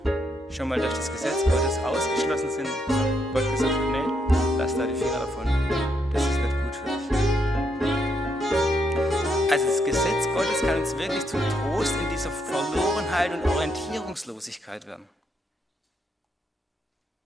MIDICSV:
0, 0, Header, 1, 4, 480
1, 0, Start_track
1, 0, Key_signature, -4, "major"
1, 0, Tempo, 705053
1, 35, Time_signature, 4, 2, 24, 8
1, 3879, Key_signature, -5, "major"
1, 9620, End_track
2, 0, Start_track
2, 0, Title_t, "Ukulele"
2, 0, Program_c, 0, 24
2, 37, Note_on_c, 0, 70, 70
2, 38, Note_on_c, 0, 63, 72
2, 42, Note_on_c, 0, 68, 77
2, 44, Note_on_c, 0, 73, 81
2, 512, Note_off_c, 0, 68, 0
2, 512, Note_off_c, 0, 70, 0
2, 514, Note_on_c, 0, 70, 62
2, 517, Note_off_c, 0, 63, 0
2, 520, Note_on_c, 0, 63, 67
2, 520, Note_on_c, 0, 68, 66
2, 521, Note_off_c, 0, 73, 0
2, 524, Note_on_c, 0, 73, 72
2, 816, Note_off_c, 0, 73, 0
2, 821, Note_off_c, 0, 70, 0
2, 824, Note_off_c, 0, 63, 0
2, 824, Note_off_c, 0, 68, 0
2, 825, Note_on_c, 0, 73, 52
2, 837, Note_on_c, 0, 63, 42
2, 997, Note_off_c, 0, 63, 0
2, 997, Note_off_c, 0, 73, 0
2, 999, Note_on_c, 0, 70, 60
2, 1005, Note_on_c, 0, 63, 60
2, 1014, Note_on_c, 0, 73, 62
2, 1292, Note_off_c, 0, 73, 0
2, 1300, Note_on_c, 0, 73, 51
2, 1304, Note_off_c, 0, 70, 0
2, 1307, Note_off_c, 0, 63, 0
2, 1311, Note_on_c, 0, 67, 45
2, 1317, Note_on_c, 0, 63, 39
2, 1475, Note_off_c, 0, 73, 0
2, 1476, Note_off_c, 0, 63, 0
2, 1478, Note_off_c, 0, 67, 0
2, 1479, Note_on_c, 0, 70, 65
2, 1484, Note_on_c, 0, 63, 72
2, 1486, Note_on_c, 0, 67, 68
2, 1489, Note_on_c, 0, 73, 70
2, 1961, Note_off_c, 0, 63, 0
2, 1963, Note_off_c, 0, 73, 0
2, 1964, Note_on_c, 0, 60, 72
2, 1965, Note_off_c, 0, 70, 0
2, 1968, Note_on_c, 0, 70, 74
2, 2441, Note_off_c, 0, 70, 0
2, 2442, Note_off_c, 0, 60, 0
2, 2445, Note_off_c, 0, 67, 0
2, 2445, Note_on_c, 0, 60, 65
2, 2448, Note_on_c, 0, 68, 66
2, 2449, Note_on_c, 0, 70, 74
2, 2739, Note_off_c, 0, 70, 0
2, 2745, Note_off_c, 0, 68, 0
2, 2747, Note_on_c, 0, 70, 47
2, 2748, Note_off_c, 0, 60, 0
2, 2753, Note_on_c, 0, 68, 48
2, 2761, Note_on_c, 0, 60, 43
2, 2919, Note_off_c, 0, 70, 0
2, 2922, Note_off_c, 0, 60, 0
2, 2922, Note_off_c, 0, 68, 0
2, 2924, Note_on_c, 0, 67, 58
2, 2930, Note_on_c, 0, 60, 62
2, 2940, Note_on_c, 0, 70, 64
2, 3219, Note_off_c, 0, 70, 0
2, 3224, Note_off_c, 0, 67, 0
2, 3227, Note_on_c, 0, 70, 48
2, 3231, Note_off_c, 0, 60, 0
2, 3243, Note_on_c, 0, 60, 38
2, 3399, Note_off_c, 0, 70, 0
2, 3407, Note_off_c, 0, 60, 0
2, 3410, Note_on_c, 0, 68, 68
2, 3410, Note_on_c, 0, 70, 65
2, 3877, Note_off_c, 0, 68, 0
2, 3877, Note_on_c, 0, 68, 71
2, 3883, Note_off_c, 0, 70, 0
2, 3883, Note_on_c, 0, 65, 78
2, 3886, Note_on_c, 0, 72, 73
2, 4174, Note_off_c, 0, 72, 0
2, 4178, Note_off_c, 0, 65, 0
2, 4181, Note_off_c, 0, 68, 0
2, 4182, Note_on_c, 0, 72, 62
2, 4186, Note_on_c, 0, 65, 55
2, 4189, Note_on_c, 0, 68, 57
2, 4190, Note_on_c, 0, 61, 54
2, 4650, Note_off_c, 0, 72, 0
2, 4656, Note_off_c, 0, 68, 0
2, 4658, Note_on_c, 0, 72, 48
2, 4666, Note_off_c, 0, 65, 0
2, 4668, Note_off_c, 0, 61, 0
2, 4671, Note_on_c, 0, 61, 42
2, 4828, Note_off_c, 0, 72, 0
2, 4829, Note_off_c, 0, 61, 0
2, 4831, Note_on_c, 0, 68, 60
2, 4837, Note_on_c, 0, 61, 65
2, 4843, Note_on_c, 0, 65, 68
2, 4845, Note_on_c, 0, 72, 64
2, 5131, Note_off_c, 0, 72, 0
2, 5139, Note_on_c, 0, 72, 51
2, 5141, Note_off_c, 0, 65, 0
2, 5142, Note_off_c, 0, 68, 0
2, 5145, Note_off_c, 0, 61, 0
2, 5150, Note_on_c, 0, 65, 44
2, 5156, Note_on_c, 0, 61, 42
2, 5307, Note_off_c, 0, 61, 0
2, 5309, Note_off_c, 0, 65, 0
2, 5312, Note_off_c, 0, 72, 0
2, 5312, Note_on_c, 0, 68, 70
2, 5315, Note_on_c, 0, 61, 64
2, 5317, Note_on_c, 0, 65, 73
2, 5320, Note_on_c, 0, 72, 74
2, 5605, Note_off_c, 0, 72, 0
2, 5613, Note_off_c, 0, 65, 0
2, 5613, Note_on_c, 0, 72, 49
2, 5619, Note_off_c, 0, 61, 0
2, 5621, Note_on_c, 0, 65, 41
2, 5623, Note_off_c, 0, 68, 0
2, 5627, Note_on_c, 0, 61, 40
2, 5791, Note_off_c, 0, 61, 0
2, 5791, Note_on_c, 0, 70, 75
2, 5793, Note_off_c, 0, 65, 0
2, 5793, Note_off_c, 0, 72, 0
2, 5794, Note_on_c, 0, 63, 66
2, 5795, Note_on_c, 0, 67, 75
2, 5800, Note_on_c, 0, 73, 87
2, 6094, Note_off_c, 0, 73, 0
2, 6097, Note_off_c, 0, 63, 0
2, 6099, Note_off_c, 0, 67, 0
2, 6102, Note_off_c, 0, 70, 0
2, 6102, Note_on_c, 0, 73, 71
2, 6105, Note_on_c, 0, 63, 59
2, 6107, Note_on_c, 0, 67, 58
2, 6110, Note_on_c, 0, 70, 49
2, 6574, Note_off_c, 0, 73, 0
2, 6579, Note_off_c, 0, 67, 0
2, 6582, Note_on_c, 0, 73, 51
2, 6588, Note_off_c, 0, 70, 0
2, 6588, Note_on_c, 0, 67, 50
2, 6591, Note_off_c, 0, 63, 0
2, 6594, Note_on_c, 0, 63, 42
2, 6750, Note_off_c, 0, 63, 0
2, 6754, Note_on_c, 0, 70, 62
2, 6756, Note_off_c, 0, 67, 0
2, 6758, Note_off_c, 0, 73, 0
2, 6758, Note_on_c, 0, 63, 61
2, 6764, Note_on_c, 0, 67, 66
2, 6768, Note_on_c, 0, 73, 77
2, 7050, Note_off_c, 0, 73, 0
2, 7056, Note_off_c, 0, 67, 0
2, 7058, Note_on_c, 0, 73, 56
2, 7062, Note_off_c, 0, 63, 0
2, 7063, Note_off_c, 0, 70, 0
2, 7064, Note_on_c, 0, 67, 47
2, 7070, Note_on_c, 0, 63, 42
2, 7224, Note_off_c, 0, 63, 0
2, 7230, Note_off_c, 0, 67, 0
2, 7230, Note_on_c, 0, 70, 68
2, 7232, Note_off_c, 0, 73, 0
2, 7232, Note_on_c, 0, 63, 83
2, 7238, Note_on_c, 0, 67, 78
2, 7240, Note_on_c, 0, 73, 75
2, 7528, Note_off_c, 0, 73, 0
2, 7536, Note_off_c, 0, 67, 0
2, 7536, Note_on_c, 0, 73, 51
2, 7541, Note_off_c, 0, 70, 0
2, 7542, Note_off_c, 0, 63, 0
2, 7544, Note_on_c, 0, 67, 46
2, 7552, Note_on_c, 0, 63, 41
2, 7710, Note_off_c, 0, 63, 0
2, 7714, Note_off_c, 0, 73, 0
2, 7716, Note_on_c, 0, 68, 69
2, 7718, Note_off_c, 0, 67, 0
2, 7718, Note_on_c, 0, 63, 65
2, 7720, Note_on_c, 0, 66, 73
2, 7722, Note_on_c, 0, 72, 83
2, 8014, Note_off_c, 0, 72, 0
2, 8019, Note_off_c, 0, 63, 0
2, 8022, Note_off_c, 0, 68, 0
2, 8022, Note_on_c, 0, 72, 63
2, 8026, Note_off_c, 0, 66, 0
2, 8027, Note_on_c, 0, 63, 58
2, 8030, Note_on_c, 0, 68, 52
2, 8495, Note_off_c, 0, 72, 0
2, 8498, Note_on_c, 0, 72, 54
2, 8503, Note_off_c, 0, 68, 0
2, 8505, Note_off_c, 0, 63, 0
2, 8506, Note_on_c, 0, 66, 49
2, 8513, Note_on_c, 0, 63, 40
2, 8671, Note_off_c, 0, 63, 0
2, 8674, Note_off_c, 0, 72, 0
2, 8675, Note_on_c, 0, 68, 57
2, 8676, Note_off_c, 0, 66, 0
2, 8680, Note_on_c, 0, 63, 65
2, 8684, Note_on_c, 0, 66, 62
2, 8688, Note_on_c, 0, 72, 70
2, 8969, Note_off_c, 0, 72, 0
2, 8976, Note_off_c, 0, 66, 0
2, 8977, Note_on_c, 0, 72, 49
2, 8980, Note_off_c, 0, 63, 0
2, 8982, Note_off_c, 0, 68, 0
2, 8984, Note_on_c, 0, 66, 51
2, 8989, Note_on_c, 0, 63, 42
2, 9145, Note_off_c, 0, 63, 0
2, 9147, Note_off_c, 0, 66, 0
2, 9149, Note_on_c, 0, 68, 69
2, 9152, Note_off_c, 0, 72, 0
2, 9153, Note_on_c, 0, 63, 73
2, 9155, Note_on_c, 0, 66, 80
2, 9160, Note_on_c, 0, 72, 79
2, 9448, Note_off_c, 0, 72, 0
2, 9457, Note_off_c, 0, 66, 0
2, 9457, Note_on_c, 0, 72, 48
2, 9459, Note_off_c, 0, 68, 0
2, 9460, Note_off_c, 0, 63, 0
2, 9465, Note_on_c, 0, 66, 51
2, 9471, Note_on_c, 0, 63, 39
2, 9620, Note_off_c, 0, 63, 0
2, 9620, Note_off_c, 0, 66, 0
2, 9620, Note_off_c, 0, 72, 0
2, 9620, End_track
3, 0, Start_track
3, 0, Title_t, "Sitar"
3, 0, Program_c, 1, 104
3, 531, Note_on_c, 1, 58, 62
3, 535, Note_on_c, 1, 63, 80
3, 809, Note_off_c, 1, 58, 0
3, 831, Note_off_c, 1, 63, 0
3, 840, Note_on_c, 1, 63, 62
3, 841, Note_on_c, 1, 67, 88
3, 992, Note_off_c, 1, 63, 0
3, 1010, Note_off_c, 1, 67, 0
3, 1017, Note_on_c, 1, 67, 93
3, 1021, Note_on_c, 1, 63, 74
3, 1098, Note_off_c, 1, 67, 0
3, 1098, Note_on_c, 1, 68, 93
3, 1294, Note_off_c, 1, 63, 0
3, 1315, Note_off_c, 1, 68, 0
3, 1318, Note_on_c, 1, 67, 72
3, 1318, Note_on_c, 1, 70, 88
3, 1762, Note_off_c, 1, 70, 0
3, 1764, Note_off_c, 1, 67, 0
3, 1800, Note_on_c, 1, 70, 69
3, 1800, Note_on_c, 1, 73, 88
3, 1954, Note_off_c, 1, 70, 0
3, 1967, Note_off_c, 1, 73, 0
3, 1970, Note_on_c, 1, 73, 97
3, 1973, Note_on_c, 1, 68, 74
3, 2051, Note_off_c, 1, 73, 0
3, 2051, Note_on_c, 1, 72, 97
3, 2250, Note_off_c, 1, 68, 0
3, 2279, Note_off_c, 1, 72, 0
3, 2284, Note_on_c, 1, 70, 84
3, 2289, Note_on_c, 1, 67, 68
3, 2438, Note_off_c, 1, 67, 0
3, 2452, Note_off_c, 1, 70, 0
3, 2463, Note_on_c, 1, 68, 82
3, 2467, Note_on_c, 1, 63, 65
3, 2905, Note_off_c, 1, 63, 0
3, 2941, Note_on_c, 1, 67, 85
3, 2944, Note_off_c, 1, 68, 0
3, 2948, Note_on_c, 1, 63, 69
3, 3383, Note_off_c, 1, 67, 0
3, 3386, Note_off_c, 1, 63, 0
3, 3416, Note_on_c, 1, 68, 68
3, 3424, Note_on_c, 1, 63, 51
3, 3716, Note_on_c, 1, 65, 69
3, 3722, Note_on_c, 1, 61, 52
3, 3774, Note_off_c, 1, 68, 0
3, 3778, Note_off_c, 1, 63, 0
3, 3872, Note_off_c, 1, 65, 0
3, 3876, Note_off_c, 1, 61, 0
3, 3890, Note_on_c, 1, 63, 86
3, 3895, Note_on_c, 1, 60, 64
3, 3971, Note_off_c, 1, 63, 0
3, 3975, Note_off_c, 1, 60, 0
3, 4192, Note_on_c, 1, 65, 79
3, 4202, Note_on_c, 1, 61, 62
3, 4647, Note_off_c, 1, 61, 0
3, 4668, Note_off_c, 1, 65, 0
3, 4670, Note_on_c, 1, 66, 81
3, 4680, Note_on_c, 1, 63, 60
3, 4717, Note_off_c, 1, 66, 0
3, 4725, Note_off_c, 1, 63, 0
3, 4850, Note_on_c, 1, 68, 91
3, 4858, Note_on_c, 1, 65, 69
3, 5298, Note_off_c, 1, 68, 0
3, 5302, Note_off_c, 1, 65, 0
3, 5327, Note_on_c, 1, 65, 82
3, 5334, Note_on_c, 1, 61, 62
3, 5693, Note_off_c, 1, 61, 0
3, 5721, Note_on_c, 1, 68, 78
3, 5728, Note_off_c, 1, 65, 0
3, 5736, Note_on_c, 1, 65, 63
3, 5806, Note_off_c, 1, 65, 0
3, 5806, Note_off_c, 1, 68, 0
3, 5810, Note_on_c, 1, 70, 91
3, 5822, Note_on_c, 1, 67, 77
3, 6178, Note_off_c, 1, 67, 0
3, 6195, Note_off_c, 1, 70, 0
3, 6197, Note_on_c, 1, 68, 94
3, 6211, Note_on_c, 1, 65, 70
3, 6283, Note_off_c, 1, 65, 0
3, 6284, Note_off_c, 1, 68, 0
3, 6287, Note_on_c, 1, 67, 90
3, 6296, Note_on_c, 1, 63, 74
3, 6741, Note_off_c, 1, 63, 0
3, 6765, Note_off_c, 1, 67, 0
3, 6768, Note_on_c, 1, 70, 101
3, 6779, Note_on_c, 1, 67, 77
3, 7055, Note_off_c, 1, 67, 0
3, 7064, Note_off_c, 1, 70, 0
3, 7067, Note_on_c, 1, 73, 102
3, 7084, Note_on_c, 1, 70, 80
3, 7527, Note_off_c, 1, 70, 0
3, 7551, Note_on_c, 1, 65, 90
3, 7561, Note_off_c, 1, 73, 0
3, 7564, Note_on_c, 1, 61, 66
3, 7597, Note_off_c, 1, 65, 0
3, 7608, Note_off_c, 1, 61, 0
3, 7723, Note_on_c, 1, 63, 88
3, 7739, Note_on_c, 1, 60, 71
3, 8006, Note_off_c, 1, 63, 0
3, 8015, Note_off_c, 1, 60, 0
3, 8033, Note_on_c, 1, 65, 90
3, 8045, Note_on_c, 1, 61, 73
3, 8487, Note_off_c, 1, 61, 0
3, 8519, Note_on_c, 1, 66, 85
3, 8523, Note_off_c, 1, 65, 0
3, 8530, Note_on_c, 1, 63, 69
3, 8679, Note_off_c, 1, 63, 0
3, 8684, Note_off_c, 1, 66, 0
3, 8687, Note_on_c, 1, 68, 97
3, 8698, Note_on_c, 1, 63, 76
3, 9140, Note_off_c, 1, 63, 0
3, 9168, Note_off_c, 1, 68, 0
3, 9171, Note_on_c, 1, 66, 85
3, 9177, Note_on_c, 1, 63, 66
3, 9616, Note_off_c, 1, 66, 0
3, 9619, Note_off_c, 1, 63, 0
3, 9620, End_track
4, 0, Start_track
4, 0, Title_t, "Upright bass"
4, 0, Program_c, 2, 32
4, 32, Note_on_c, 2, 39, 87
4, 232, Note_off_c, 2, 39, 0
4, 341, Note_on_c, 2, 39, 77
4, 766, Note_off_c, 2, 39, 0
4, 993, Note_on_c, 2, 39, 86
4, 1618, Note_off_c, 2, 39, 0
4, 1956, Note_on_c, 2, 32, 85
4, 2156, Note_off_c, 2, 32, 0
4, 2261, Note_on_c, 2, 32, 76
4, 2687, Note_off_c, 2, 32, 0
4, 2917, Note_on_c, 2, 39, 91
4, 3230, Note_off_c, 2, 39, 0
4, 3396, Note_on_c, 2, 34, 68
4, 3677, Note_off_c, 2, 34, 0
4, 3704, Note_on_c, 2, 36, 67
4, 3861, Note_off_c, 2, 36, 0
4, 3880, Note_on_c, 2, 37, 88
4, 4504, Note_off_c, 2, 37, 0
4, 4837, Note_on_c, 2, 32, 90
4, 5150, Note_off_c, 2, 32, 0
4, 5315, Note_on_c, 2, 32, 75
4, 5629, Note_off_c, 2, 32, 0
4, 5796, Note_on_c, 2, 39, 91
4, 6421, Note_off_c, 2, 39, 0
4, 6754, Note_on_c, 2, 34, 90
4, 7068, Note_off_c, 2, 34, 0
4, 7236, Note_on_c, 2, 34, 82
4, 7549, Note_off_c, 2, 34, 0
4, 7716, Note_on_c, 2, 32, 89
4, 8340, Note_off_c, 2, 32, 0
4, 8678, Note_on_c, 2, 39, 85
4, 8989, Note_off_c, 2, 39, 0
4, 9155, Note_on_c, 2, 39, 83
4, 9467, Note_off_c, 2, 39, 0
4, 9620, End_track
0, 0, End_of_file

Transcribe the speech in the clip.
schon mal durch das Gesetz Gottes ausgeschlossen sind. Gott gesagt hat, nee, lass da die Finger davon, das ist nicht gut für dich. Also das Gesetz Gottes kann uns wirklich zum Trost in dieser Verlorenheit und Orientierungslosigkeit werden.